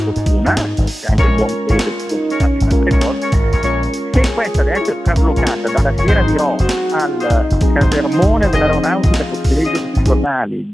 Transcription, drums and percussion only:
0.16 closed hi-hat
0.26 kick, closed hi-hat
0.46 closed hi-hat
0.57 snare, closed hi-hat
0.77 closed hi-hat
0.87 open hi-hat
1.08 closed hi-hat
1.18 kick, closed hi-hat
1.38 closed hi-hat
1.49 closed hi-hat
1.69 closed hi-hat
1.79 snare, closed hi-hat
2.00 closed hi-hat
2.09 closed hi-hat
2.30 closed hi-hat
2.40 kick, closed hi-hat
2.60 closed hi-hat
2.71 kick, closed hi-hat
2.91 kick, closed hi-hat
3.01 snare, closed hi-hat
3.22 closed hi-hat
3.32 kick, closed hi-hat
3.53 closed hi-hat
3.63 closed hi-hat
3.83 closed hi-hat
3.94 closed hi-hat
4.14 kick, closed hi-hat
4.24 snare, closed hi-hat
4.45 closed hi-hat
4.54 kick, closed hi-hat
4.75 closed hi-hat
4.85 closed hi-hat
5.06 closed hi-hat
5.16 kick, closed hi-hat
5.36 closed hi-hat
5.47 snare, closed hi-hat
5.67 closed hi-hat
5.77 closed hi-hat
5.98 closed hi-hat
6.08 kick, closed hi-hat
6.28 closed hi-hat
6.39 closed hi-hat
6.59 closed hi-hat
6.69 snare, closed hi-hat
6.90 closed hi-hat
7.00 closed hi-hat
7.20 closed hi-hat
7.30 kick, closed hi-hat
7.51 closed hi-hat
7.61 kick, closed hi-hat
7.81 kick, closed hi-hat
7.92 snare, closed hi-hat
8.12 closed hi-hat
8.22 kick, closed hi-hat
8.43 closed hi-hat
8.53 closed hi-hat
8.73 closed hi-hat
8.84 closed hi-hat
9.03 kick, closed hi-hat
9.14 snare, closed hi-hat
9.34 closed hi-hat
9.44 kick, open hi-hat
9.65 closed hi-hat
9.75 snare, closed hi-hat
9.95 closed hi-hat
10.06 kick, closed hi-hat

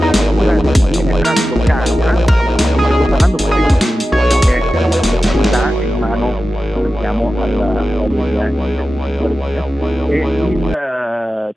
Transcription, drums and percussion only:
0.14 snare, closed hi-hat
0.75 kick, closed hi-hat
0.94 closed hi-hat
1.25 closed hi-hat
1.37 snare, closed hi-hat
1.67 kick
1.86 closed hi-hat
2.28 kick
2.59 snare, closed hi-hat
3.20 kick, closed hi-hat
3.39 closed hi-hat
3.70 kick, closed hi-hat
3.81 snare, closed hi-hat
4.00 closed hi-hat
4.31 closed hi-hat
4.42 kick, closed hi-hat
4.92 closed hi-hat
5.03 snare, closed hi-hat
5.23 snare, closed hi-hat
5.44 snare
5.53 closed hi-hat

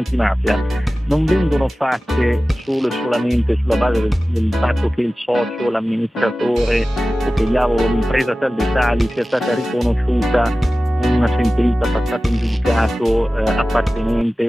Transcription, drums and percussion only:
0.06 closed hi-hat, cabasa
0.47 closed hi-hat, cabasa
0.70 closed hi-hat, cabasa
0.87 kick, cross-stick, closed hi-hat
1.10 closed hi-hat, cabasa
1.28 closed hi-hat
1.52 closed hi-hat
1.69 closed hi-hat, cabasa
1.92 cross-stick, closed hi-hat
2.09 cross-stick, closed hi-hat, cabasa
2.33 cabasa
2.49 kick, cross-stick, closed hi-hat, long guiro
2.73 cabasa
2.91 closed hi-hat, cabasa
3.13 closed hi-hat
3.31 closed hi-hat, cabasa
3.71 closed hi-hat, cabasa
3.95 closed hi-hat, cabasa
4.12 kick, cross-stick, closed hi-hat
4.35 closed hi-hat, cabasa
4.53 closed hi-hat
4.77 closed hi-hat
6.55 crash, cabasa
6.97 closed hi-hat, cabasa
7.21 closed hi-hat, cabasa
7.37 kick, cross-stick, closed hi-hat
7.60 cabasa
7.78 closed hi-hat
8.02 closed hi-hat
8.19 closed hi-hat, cabasa
8.60 cross-stick, closed hi-hat, cabasa
8.82 closed hi-hat, cabasa
9.00 kick, cross-stick, closed hi-hat, long guiro
9.23 cabasa
9.41 open hi-hat, cabasa
9.64 closed hi-hat
9.81 closed hi-hat, cabasa
10.22 closed hi-hat, cabasa
10.46 closed hi-hat, cabasa
10.62 kick, cross-stick, closed hi-hat
10.85 cabasa
11.03 closed hi-hat
11.27 closed hi-hat
11.44 closed hi-hat, cabasa
11.84 cross-stick, closed hi-hat, cabasa
12.06 closed hi-hat, cabasa
12.24 kick, cross-stick, closed hi-hat, long guiro
12.47 cabasa
12.66 open hi-hat, cabasa
12.89 closed hi-hat
13.05 closed hi-hat, cabasa
13.46 closed hi-hat, cabasa
13.70 closed hi-hat, cabasa
13.87 kick, cross-stick, closed hi-hat
14.09 cabasa

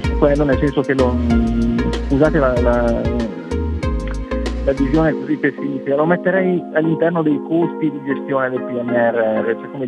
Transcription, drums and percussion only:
0.04 kick, closed hi-hat
0.35 closed hi-hat
0.53 kick
0.67 closed hi-hat
0.84 closed hi-hat
0.99 finger snap, snare, closed hi-hat
1.30 kick, closed hi-hat
1.47 closed hi-hat
1.62 closed hi-hat
1.79 cross-stick
1.93 finger snap, snare, closed hi-hat
2.10 closed hi-hat
2.25 closed hi-hat
2.57 kick, closed hi-hat
2.73 closed hi-hat
2.88 closed hi-hat
3.05 kick
3.20 snare, closed hi-hat
3.51 closed hi-hat
3.83 kick, closed hi-hat
4.00 closed hi-hat
4.14 closed hi-hat
4.31 cross-stick
4.46 finger snap, snare, closed hi-hat
4.77 closed hi-hat
4.94 snare

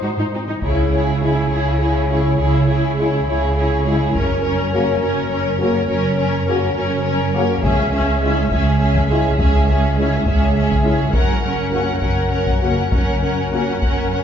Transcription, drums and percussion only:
0.61 taiko
4.15 taiko
7.63 taiko
8.51 taiko
8.95 taiko
9.38 taiko
10.26 taiko
10.70 taiko
11.14 taiko
12.02 taiko
12.47 taiko
12.92 taiko
13.82 taiko

